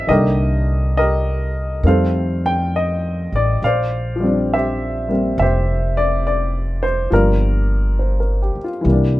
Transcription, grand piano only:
0.00 0.10 E5 medium
0.07 1.82 D#3 soft
0.07 1.83 G3 soft
0.07 1.85 A#3 soft
0.07 0.98 G4 medium
0.07 0.97 A#4 medium
0.07 0.96 D#5 medium
0.12 1.85 D3 soft
0.97 1.81 G4 soft
0.97 1.81 A#4 medium
0.97 1.87 D#5 medium
1.84 3.60 D#3 soft
1.84 3.61 G3 soft
1.84 3.61 A3 soft
1.84 3.61 C4 soft
1.84 2.45 F5 medium
1.88 3.59 A4 medium
1.88 3.59 C5 soft
2.46 2.74 G5 medium
2.76 3.29 D#5 medium
3.36 3.64 D5 medium
3.64 4.53 C5 medium
3.64 5.36 D5 medium
3.64 4.53 F5 medium
4.16 7.09 F3 soft
4.20 5.07 G3 soft
4.20 5.10 C4 soft
4.27 7.12 D4 medium
4.54 5.40 G4 soft
4.54 5.41 C5 soft
4.54 5.38 E5 medium
5.09 7.10 G3 soft
5.09 7.12 A#3 soft
5.09 7.13 C4 soft
5.39 7.09 G4 soft
5.39 6.81 C5 medium
5.39 5.98 E5 medium
5.97 6.23 D5 medium
6.27 6.85 D5 medium
6.83 7.09 C5 medium
7.10 8.84 F3 medium
7.10 8.83 G3 soft
7.10 8.86 A#3 soft
7.10 8.82 D4 medium
7.10 8.63 F4 soft
7.10 8.19 A#4 medium
7.99 8.39 C5 soft
8.20 8.57 A#4 soft
8.42 8.69 G4 soft
8.64 8.94 F4 soft
8.81 9.20 E3 medium
8.81 9.20 G3 soft
8.88 9.20 A#3 soft
8.88 9.20 D4 medium

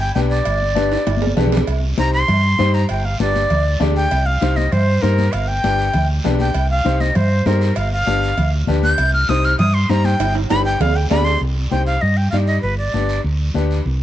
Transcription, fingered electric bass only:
0.16 0.40 B1 medium
0.46 0.95 G1 loud
1.07 1.31 G1 medium
1.37 1.62 B1 medium
1.68 1.92 C2 medium
1.98 2.23 C2 medium
2.29 2.53 G2 loud
2.60 2.84 G2 loud
2.90 3.14 G1 loud
3.20 3.44 G1 medium
3.50 3.75 D2 loud
3.81 4.05 D2 medium
4.12 4.36 C2 loud
4.42 4.66 C2 medium
4.73 4.97 G2 loud
5.03 5.28 G2 medium
5.34 5.58 G1 loud
5.64 5.88 G1 medium
5.94 6.19 D2 medium
6.25 6.49 B1 medium
6.55 6.79 C2 loud
6.86 7.10 C2 medium
7.16 7.40 G2 loud
7.46 7.71 G2 loud
7.77 8.01 G1 medium
8.07 8.32 G1 medium
8.38 8.62 D2 medium
8.68 8.93 D2 loud
8.99 9.23 C2 loud
9.29 9.53 C2 medium
9.59 9.84 G2 loud
9.89 10.14 G2 loud
10.20 10.44 G1 loud
10.50 10.75 G1 medium
10.80 11.05 D2 loud
11.11 11.35 D2 loud
11.41 11.66 C2 medium
11.72 11.96 C2 medium
12.03 12.27 G2 medium
12.33 12.57 G2 medium
12.63 12.88 G1 medium
12.94 13.18 G1 medium
13.24 13.49 D2 medium
13.55 13.80 D2 medium
13.86 14.03 C2 medium

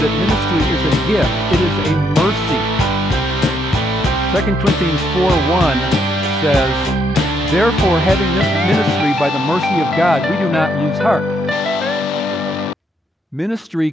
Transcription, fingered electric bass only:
0.00 0.26 A1 medium
0.29 0.58 G1 medium
0.60 1.19 C2 loud
1.22 1.52 A1 loud
1.53 1.83 G1 loud
1.85 2.15 G1 medium
2.16 2.75 A1 medium
2.78 3.08 G1 loud
3.10 3.69 C2 medium
3.73 4.02 A1 loud
4.04 4.33 C2 loud
4.35 4.64 C2 medium
4.67 5.25 D2 medium
5.29 5.59 E2 loud
5.61 5.90 C2 medium
5.92 6.50 G2 loud
6.54 6.83 C2 medium
6.86 7.15 C2 medium
7.16 7.75 D2 medium
7.78 8.08 E2 loud
8.09 8.39 C2 medium
8.40 8.99 G2 loud

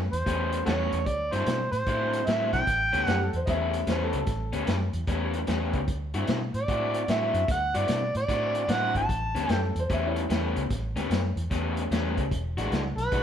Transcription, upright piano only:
3.10 3.21 G4 medium
3.23 3.35 A4 medium
3.36 3.48 C5 medium
3.46 3.48 D#5 medium
3.46 3.87 E5 loud
3.90 4.01 C5 medium
4.03 4.15 A4 medium
4.16 4.54 A4 medium
9.52 9.77 A4 medium
9.80 9.91 C5 medium
9.93 10.05 E5 medium
10.07 10.43 E4 medium
10.07 10.45 C#5 medium

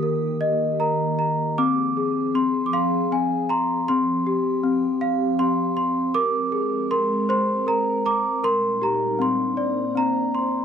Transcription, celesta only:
0.00 1.19 G4 medium
0.00 0.79 A#4 medium
0.00 0.76 D#6 medium
0.41 1.58 D#5 medium
0.80 1.58 A#4 medium
0.80 1.18 A#5 medium
1.19 1.58 A#5 medium
1.58 2.33 C4 medium
1.58 2.31 D6 medium
1.97 3.50 G#4 medium
2.34 3.10 C4 medium
2.34 2.67 C6 medium
2.66 2.73 D6 medium
2.73 3.88 F5 medium
2.73 3.13 C6 medium
3.12 3.88 C4 medium
3.12 3.48 G#5 medium
3.49 3.85 A#5 medium
3.49 3.87 C6 medium
3.88 4.62 C4 medium
3.88 5.38 C6 medium
4.27 5.77 G4 medium
4.64 5.38 C4 medium
5.01 6.14 F5 medium
5.39 6.14 C4 medium
5.39 5.75 C6 medium
5.77 6.14 C6 medium
6.14 6.90 A#4 medium
6.14 6.86 D6 loud
6.52 8.05 G#4 medium
6.91 7.66 A#4 medium
6.91 7.29 C6 medium
7.29 8.43 C5 medium
7.29 7.65 C6 medium
7.67 8.42 A#4 medium
7.67 8.03 A#5 medium
8.06 8.43 A#5 medium
8.06 8.41 D6 medium
8.44 9.20 A#4 medium
8.44 8.83 C6 loud
8.82 9.20 G4 medium
8.82 9.22 A#5 medium
9.19 9.94 C4 medium
9.19 10.00 C6 medium
9.57 10.64 D5 medium
9.95 10.64 C4 medium
9.95 10.64 A#5 medium
10.35 10.64 C6 medium

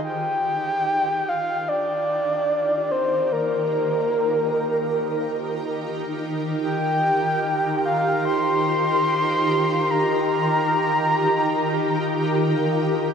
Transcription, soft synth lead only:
0.03 1.30 G5 loud
1.29 1.70 F5 loud
1.68 2.93 D5 loud
2.91 3.34 C5 medium
3.32 5.79 A#4 medium
6.63 7.82 G5 loud
7.86 8.24 F5 medium
8.25 9.92 C6 loud
9.91 12.37 A#5 loud

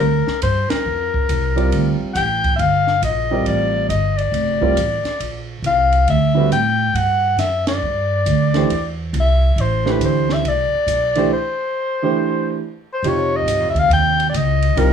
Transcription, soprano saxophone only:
0.00 0.39 A#4 medium
0.43 0.71 C5 medium
0.70 2.00 A#4 medium
2.13 2.18 F#5 medium
2.13 2.55 G5 medium
2.56 2.61 E5 medium
2.56 3.03 F5 medium
3.05 3.48 D#5 medium
3.47 3.89 D5 medium
3.90 4.19 D#5 medium
4.18 5.49 D5 medium
5.67 6.06 F5 medium
6.10 6.50 E5 medium
6.53 6.97 G5 medium
6.96 7.39 F#5 medium
7.39 7.65 E5 medium
7.68 8.94 D5 medium
9.20 9.62 E5 loud
9.61 9.92 C5 medium
9.90 10.03 B4 medium
10.05 10.35 C5 medium
10.33 10.50 E5 medium
10.48 11.33 D5 medium
11.33 12.58 C5 medium
12.94 13.10 C5 medium
13.09 13.38 C#5 medium
13.36 13.69 D#5 medium
13.70 13.81 E5 medium
13.79 13.93 F5 medium
13.93 14.28 G5 loud
14.30 14.38 D5 medium
14.37 14.80 D#5 medium
14.78 14.92 A#4 medium

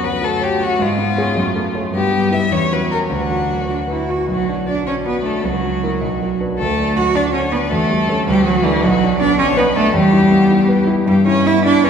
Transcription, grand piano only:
0.00 0.76 F#2 medium
0.00 0.34 C#4 medium
0.00 0.15 F#4 medium
0.22 0.53 F#4 medium
0.41 0.72 C#5 medium
0.60 0.80 F#4 medium
0.79 1.35 G#2 medium
0.98 1.29 B3 medium
1.18 1.35 C#4 medium
1.18 1.35 G#4 medium
1.36 1.92 F#2 medium
1.55 1.86 A3 medium
1.75 1.92 C#4 medium
1.75 1.92 A4 medium
1.93 2.50 G2 medium
2.13 2.44 G3 medium
2.31 2.49 E4 soft
2.31 2.49 B4 medium
2.51 3.08 E2 medium
2.71 3.02 F#3 soft
2.91 3.09 F#4 soft
2.91 3.09 A#4 medium
3.10 4.25 D2 medium
3.31 3.62 F#4 soft
3.50 3.82 F#3 soft
3.69 4.01 F#4 soft
3.88 4.20 B4 soft
4.08 4.28 F#4 soft
4.28 5.40 B1 medium
4.49 4.79 D4 soft
4.68 4.98 F#3 medium
4.86 5.17 D4 medium
5.06 5.37 F#4 medium
5.24 5.44 D4 medium
5.44 6.00 C#2 medium
5.63 5.94 F#3 soft
5.83 6.00 E4 soft
5.83 6.00 A#4 medium
6.01 6.56 B1 medium
6.21 6.51 F#3 medium
6.40 6.57 D4 soft
6.40 6.57 B4 medium
6.59 7.68 D2 medium
6.78 7.08 D4 medium
6.97 7.27 F#3 medium
7.14 7.44 D4 medium
7.33 7.63 F#4 medium
7.52 7.71 D4 medium
7.71 8.25 E2 medium
7.90 8.19 G3 medium
8.08 8.25 C#4 medium
8.08 8.25 A4 medium
8.27 8.81 D2 medium
8.45 8.75 F#3 medium
8.64 8.81 D4 medium
8.64 8.81 A4 medium
8.84 9.92 B1 medium
9.02 9.32 D4 medium
9.21 9.50 B3 medium
9.39 9.69 D4 medium
9.56 9.87 B4 medium
9.77 9.95 D4 medium
9.94 11.03 E2 medium
10.13 10.43 E4 medium
10.31 10.62 B3 medium
10.51 10.81 E4 medium
10.68 10.99 B4 medium
10.87 11.07 E4 medium
11.06 11.89 G2 medium
11.27 11.57 E4 medium
11.45 11.76 B3 medium
11.65 11.89 E4 medium
11.84 11.89 B4 medium

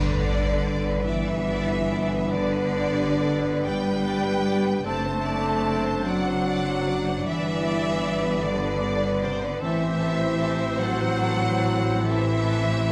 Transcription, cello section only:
0.00 1.04 D3 medium
1.08 2.31 E3 medium
2.32 3.64 D3 medium
3.65 4.85 G3 medium
4.86 6.07 A3 medium
6.07 7.24 F#3 medium
7.26 8.45 E3 medium
8.46 9.23 D3 medium
9.24 9.43 C3 medium
9.43 9.62 D3 medium
9.62 10.78 E3 medium
10.81 12.03 F#3 medium
12.04 12.91 E3 medium

